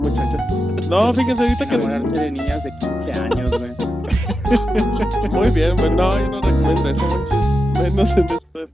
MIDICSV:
0, 0, Header, 1, 5, 480
1, 0, Start_track
1, 0, Key_signature, -6, "minor"
1, 0, Tempo, 329852
1, 717, Time_signature, 3, 2, 24, 8
1, 6486, Key_signature, 5, "minor"
1, 12203, End_track
2, 0, Start_track
2, 0, Title_t, "Grand piano"
2, 0, Program_c, 0, 0
2, 59, Note_on_c, 0, 51, 50
2, 61, Note_on_c, 0, 58, 44
2, 79, Note_on_c, 0, 59, 45
2, 80, Note_on_c, 0, 65, 52
2, 255, Note_on_c, 0, 80, 88
2, 479, Note_off_c, 0, 51, 0
2, 480, Note_off_c, 0, 58, 0
2, 489, Note_off_c, 0, 59, 0
2, 489, Note_off_c, 0, 65, 0
2, 527, Note_off_c, 0, 80, 0
2, 562, Note_on_c, 0, 78, 79
2, 730, Note_on_c, 0, 56, 47
2, 732, Note_on_c, 0, 51, 49
2, 748, Note_on_c, 0, 66, 55
2, 749, Note_on_c, 0, 58, 48
2, 1454, Note_off_c, 0, 78, 0
2, 1731, Note_on_c, 0, 82, 97
2, 1988, Note_off_c, 0, 82, 0
2, 2009, Note_on_c, 0, 80, 91
2, 2059, Note_off_c, 0, 56, 0
2, 2060, Note_off_c, 0, 51, 0
2, 2068, Note_off_c, 0, 58, 0
2, 2068, Note_off_c, 0, 66, 0
2, 2475, Note_on_c, 0, 50, 62
2, 2483, Note_on_c, 0, 56, 55
2, 2490, Note_on_c, 0, 58, 55
2, 2497, Note_on_c, 0, 64, 63
2, 2630, Note_off_c, 0, 50, 0
2, 2634, Note_off_c, 0, 56, 0
2, 2637, Note_off_c, 0, 58, 0
2, 2641, Note_off_c, 0, 64, 0
2, 2898, Note_off_c, 0, 80, 0
2, 2938, Note_on_c, 0, 50, 54
2, 2956, Note_on_c, 0, 56, 50
2, 2960, Note_on_c, 0, 58, 50
2, 2973, Note_on_c, 0, 64, 66
2, 3102, Note_off_c, 0, 50, 0
2, 3111, Note_off_c, 0, 56, 0
2, 3113, Note_off_c, 0, 58, 0
2, 3120, Note_off_c, 0, 64, 0
2, 3162, Note_on_c, 0, 78, 82
2, 3235, Note_off_c, 0, 78, 0
2, 3475, Note_on_c, 0, 76, 82
2, 3633, Note_off_c, 0, 76, 0
2, 3643, Note_on_c, 0, 77, 78
2, 4071, Note_off_c, 0, 77, 0
2, 4096, Note_on_c, 0, 51, 53
2, 4101, Note_on_c, 0, 54, 51
2, 4107, Note_on_c, 0, 61, 51
2, 4113, Note_on_c, 0, 65, 61
2, 4118, Note_on_c, 0, 75, 83
2, 4361, Note_off_c, 0, 51, 0
2, 4364, Note_off_c, 0, 54, 0
2, 4366, Note_off_c, 0, 61, 0
2, 4370, Note_off_c, 0, 65, 0
2, 4549, Note_off_c, 0, 75, 0
2, 4554, Note_on_c, 0, 51, 55
2, 4564, Note_on_c, 0, 54, 44
2, 4572, Note_on_c, 0, 61, 46
2, 4577, Note_on_c, 0, 65, 62
2, 4591, Note_on_c, 0, 73, 78
2, 4663, Note_off_c, 0, 73, 0
2, 4830, Note_off_c, 0, 51, 0
2, 4835, Note_off_c, 0, 54, 0
2, 4839, Note_off_c, 0, 61, 0
2, 4842, Note_off_c, 0, 65, 0
2, 4903, Note_on_c, 0, 75, 69
2, 5507, Note_on_c, 0, 51, 55
2, 5519, Note_on_c, 0, 61, 45
2, 5520, Note_on_c, 0, 54, 48
2, 5523, Note_on_c, 0, 65, 57
2, 5787, Note_off_c, 0, 51, 0
2, 5793, Note_off_c, 0, 54, 0
2, 5793, Note_off_c, 0, 61, 0
2, 5795, Note_off_c, 0, 65, 0
2, 5966, Note_off_c, 0, 75, 0
2, 6470, Note_on_c, 0, 80, 81
2, 6509, Note_on_c, 0, 68, 65
2, 6757, Note_off_c, 0, 80, 0
2, 6778, Note_off_c, 0, 68, 0
2, 6809, Note_on_c, 0, 78, 71
2, 6842, Note_on_c, 0, 66, 64
2, 6953, Note_on_c, 0, 54, 67
2, 6963, Note_on_c, 0, 58, 56
2, 6965, Note_on_c, 0, 59, 54
2, 6975, Note_on_c, 0, 68, 66
2, 6982, Note_off_c, 0, 66, 0
2, 6982, Note_off_c, 0, 78, 0
2, 6996, Note_on_c, 0, 80, 85
2, 6998, Note_off_c, 0, 68, 0
2, 7020, Note_on_c, 0, 68, 57
2, 7229, Note_off_c, 0, 54, 0
2, 7234, Note_off_c, 0, 58, 0
2, 7235, Note_off_c, 0, 59, 0
2, 7274, Note_off_c, 0, 68, 0
2, 7290, Note_off_c, 0, 80, 0
2, 7303, Note_on_c, 0, 82, 86
2, 7334, Note_on_c, 0, 70, 59
2, 7468, Note_off_c, 0, 70, 0
2, 7468, Note_off_c, 0, 82, 0
2, 7473, Note_on_c, 0, 80, 89
2, 7506, Note_on_c, 0, 68, 69
2, 7545, Note_off_c, 0, 80, 0
2, 7579, Note_off_c, 0, 68, 0
2, 7736, Note_on_c, 0, 54, 63
2, 7745, Note_on_c, 0, 57, 58
2, 7751, Note_on_c, 0, 60, 62
2, 7765, Note_on_c, 0, 68, 70
2, 7777, Note_on_c, 0, 78, 82
2, 7816, Note_on_c, 0, 66, 67
2, 7902, Note_off_c, 0, 54, 0
2, 7906, Note_off_c, 0, 57, 0
2, 7909, Note_off_c, 0, 60, 0
2, 7916, Note_off_c, 0, 68, 0
2, 8374, Note_off_c, 0, 78, 0
2, 8395, Note_off_c, 0, 66, 0
2, 8400, Note_on_c, 0, 54, 77
2, 8410, Note_on_c, 0, 57, 74
2, 8411, Note_on_c, 0, 76, 87
2, 8417, Note_on_c, 0, 60, 69
2, 8426, Note_on_c, 0, 68, 88
2, 8448, Note_on_c, 0, 64, 58
2, 8687, Note_off_c, 0, 76, 0
2, 8706, Note_off_c, 0, 64, 0
2, 8747, Note_on_c, 0, 75, 75
2, 8782, Note_on_c, 0, 63, 58
2, 8817, Note_off_c, 0, 75, 0
2, 8845, Note_off_c, 0, 63, 0
2, 8904, Note_on_c, 0, 72, 85
2, 8915, Note_off_c, 0, 60, 0
2, 8937, Note_on_c, 0, 60, 63
2, 9121, Note_off_c, 0, 54, 0
2, 9126, Note_off_c, 0, 57, 0
2, 9134, Note_off_c, 0, 68, 0
2, 9256, Note_off_c, 0, 72, 0
2, 9274, Note_off_c, 0, 60, 0
2, 9347, Note_on_c, 0, 82, 89
2, 9377, Note_on_c, 0, 70, 74
2, 9380, Note_on_c, 0, 63, 69
2, 9389, Note_on_c, 0, 59, 63
2, 9397, Note_on_c, 0, 61, 59
2, 9405, Note_on_c, 0, 64, 69
2, 9649, Note_off_c, 0, 70, 0
2, 9664, Note_off_c, 0, 82, 0
2, 9666, Note_on_c, 0, 80, 95
2, 9702, Note_on_c, 0, 68, 69
2, 9830, Note_off_c, 0, 80, 0
2, 9838, Note_on_c, 0, 82, 92
2, 9849, Note_off_c, 0, 68, 0
2, 9880, Note_on_c, 0, 70, 64
2, 10141, Note_off_c, 0, 70, 0
2, 10149, Note_off_c, 0, 82, 0
2, 10179, Note_on_c, 0, 83, 92
2, 10207, Note_on_c, 0, 71, 59
2, 10343, Note_off_c, 0, 71, 0
2, 10343, Note_off_c, 0, 83, 0
2, 10349, Note_on_c, 0, 82, 90
2, 10374, Note_on_c, 0, 70, 71
2, 10628, Note_off_c, 0, 70, 0
2, 10634, Note_on_c, 0, 80, 92
2, 10643, Note_off_c, 0, 82, 0
2, 10654, Note_on_c, 0, 68, 72
2, 10701, Note_off_c, 0, 63, 0
2, 10705, Note_off_c, 0, 59, 0
2, 10709, Note_off_c, 0, 61, 0
2, 10713, Note_off_c, 0, 64, 0
2, 11250, Note_off_c, 0, 68, 0
2, 11284, Note_on_c, 0, 78, 91
2, 11302, Note_on_c, 0, 66, 68
2, 11305, Note_off_c, 0, 80, 0
2, 11357, Note_off_c, 0, 78, 0
2, 11375, Note_off_c, 0, 66, 0
2, 11603, Note_on_c, 0, 77, 74
2, 11637, Note_on_c, 0, 65, 62
2, 11766, Note_off_c, 0, 77, 0
2, 11776, Note_off_c, 0, 65, 0
2, 11788, Note_on_c, 0, 77, 96
2, 11799, Note_on_c, 0, 65, 64
2, 12060, Note_off_c, 0, 65, 0
2, 12073, Note_on_c, 0, 82, 89
2, 12082, Note_off_c, 0, 77, 0
2, 12094, Note_on_c, 0, 70, 70
2, 12146, Note_off_c, 0, 82, 0
2, 12166, Note_off_c, 0, 70, 0
2, 12203, End_track
3, 0, Start_track
3, 0, Title_t, "Upright bass"
3, 0, Program_c, 1, 32
3, 0, Note_on_c, 1, 37, 76
3, 482, Note_off_c, 1, 37, 0
3, 529, Note_on_c, 1, 43, 64
3, 701, Note_off_c, 1, 43, 0
3, 709, Note_on_c, 1, 42, 66
3, 1918, Note_off_c, 1, 42, 0
3, 2156, Note_on_c, 1, 40, 72
3, 3542, Note_off_c, 1, 40, 0
3, 3599, Note_on_c, 1, 39, 68
3, 4805, Note_off_c, 1, 39, 0
3, 4863, Note_on_c, 1, 46, 69
3, 5031, Note_off_c, 1, 46, 0
3, 5042, Note_on_c, 1, 39, 70
3, 6426, Note_off_c, 1, 39, 0
3, 6480, Note_on_c, 1, 32, 76
3, 7863, Note_off_c, 1, 32, 0
3, 7924, Note_on_c, 1, 32, 72
3, 9124, Note_off_c, 1, 32, 0
3, 9362, Note_on_c, 1, 37, 82
3, 10421, Note_off_c, 1, 37, 0
3, 10469, Note_on_c, 1, 40, 54
3, 10623, Note_off_c, 1, 40, 0
3, 10635, Note_on_c, 1, 44, 71
3, 10785, Note_off_c, 1, 44, 0
3, 10797, Note_on_c, 1, 37, 81
3, 11999, Note_off_c, 1, 37, 0
3, 12203, End_track
4, 0, Start_track
4, 0, Title_t, "Muted upright bass strokes"
4, 1987, Note_on_c, 9, 29, 37
4, 2133, Note_off_c, 9, 29, 0
4, 9177, Note_on_c, 9, 29, 41
4, 9323, Note_off_c, 9, 29, 0
4, 12056, Note_on_c, 9, 29, 36
4, 12201, Note_off_c, 9, 29, 0
4, 12203, End_track
5, 0, Start_track
5, 0, Title_t, "Drums"
5, 52, Note_on_c, 9, 46, 33
5, 198, Note_off_c, 9, 46, 0
5, 216, Note_on_c, 9, 46, 35
5, 362, Note_off_c, 9, 46, 0
5, 704, Note_on_c, 9, 46, 35
5, 711, Note_on_c, 9, 36, 29
5, 849, Note_off_c, 9, 46, 0
5, 857, Note_off_c, 9, 36, 0
5, 1187, Note_on_c, 9, 42, 45
5, 1333, Note_off_c, 9, 42, 0
5, 1492, Note_on_c, 9, 46, 31
5, 1637, Note_off_c, 9, 46, 0
5, 1670, Note_on_c, 9, 42, 40
5, 1816, Note_off_c, 9, 42, 0
5, 1972, Note_on_c, 9, 46, 35
5, 2118, Note_off_c, 9, 46, 0
5, 2153, Note_on_c, 9, 46, 38
5, 2160, Note_on_c, 9, 36, 28
5, 2299, Note_off_c, 9, 46, 0
5, 2306, Note_off_c, 9, 36, 0
5, 2638, Note_on_c, 9, 42, 44
5, 2783, Note_off_c, 9, 42, 0
5, 3120, Note_on_c, 9, 42, 41
5, 3265, Note_off_c, 9, 42, 0
5, 3419, Note_on_c, 9, 46, 32
5, 3564, Note_off_c, 9, 46, 0
5, 3600, Note_on_c, 9, 46, 39
5, 3607, Note_on_c, 9, 36, 30
5, 3746, Note_off_c, 9, 46, 0
5, 3752, Note_off_c, 9, 36, 0
5, 4077, Note_on_c, 9, 42, 51
5, 4223, Note_off_c, 9, 42, 0
5, 4561, Note_on_c, 9, 42, 44
5, 4706, Note_off_c, 9, 42, 0
5, 5040, Note_on_c, 9, 46, 37
5, 5046, Note_on_c, 9, 36, 29
5, 5186, Note_off_c, 9, 46, 0
5, 5191, Note_off_c, 9, 36, 0
5, 5521, Note_on_c, 9, 42, 50
5, 5666, Note_off_c, 9, 42, 0
5, 6000, Note_on_c, 9, 42, 41
5, 6005, Note_on_c, 9, 36, 65
5, 6006, Note_on_c, 9, 49, 56
5, 6146, Note_off_c, 9, 42, 0
5, 6151, Note_off_c, 9, 36, 0
5, 6151, Note_off_c, 9, 49, 0
5, 6480, Note_on_c, 9, 46, 43
5, 6484, Note_on_c, 9, 36, 29
5, 6625, Note_off_c, 9, 46, 0
5, 6629, Note_off_c, 9, 36, 0
5, 6956, Note_on_c, 9, 42, 58
5, 7101, Note_off_c, 9, 42, 0
5, 7434, Note_on_c, 9, 42, 47
5, 7580, Note_off_c, 9, 42, 0
5, 7916, Note_on_c, 9, 46, 46
5, 7920, Note_on_c, 9, 36, 31
5, 8062, Note_off_c, 9, 46, 0
5, 8066, Note_off_c, 9, 36, 0
5, 8400, Note_on_c, 9, 42, 55
5, 8546, Note_off_c, 9, 42, 0
5, 8883, Note_on_c, 9, 42, 51
5, 9029, Note_off_c, 9, 42, 0
5, 9359, Note_on_c, 9, 36, 32
5, 9359, Note_on_c, 9, 46, 43
5, 9504, Note_off_c, 9, 46, 0
5, 9505, Note_off_c, 9, 36, 0
5, 9839, Note_on_c, 9, 42, 57
5, 9984, Note_off_c, 9, 42, 0
5, 10142, Note_on_c, 9, 38, 63
5, 10288, Note_off_c, 9, 38, 0
5, 10317, Note_on_c, 9, 42, 49
5, 10462, Note_off_c, 9, 42, 0
5, 10620, Note_on_c, 9, 46, 41
5, 10766, Note_off_c, 9, 46, 0
5, 10795, Note_on_c, 9, 36, 33
5, 10799, Note_on_c, 9, 46, 45
5, 10940, Note_off_c, 9, 36, 0
5, 10945, Note_off_c, 9, 46, 0
5, 11271, Note_on_c, 9, 46, 45
5, 11417, Note_off_c, 9, 46, 0
5, 11745, Note_on_c, 9, 42, 46
5, 11891, Note_off_c, 9, 42, 0
5, 12047, Note_on_c, 9, 46, 41
5, 12192, Note_off_c, 9, 46, 0
5, 12203, End_track
0, 0, End_of_file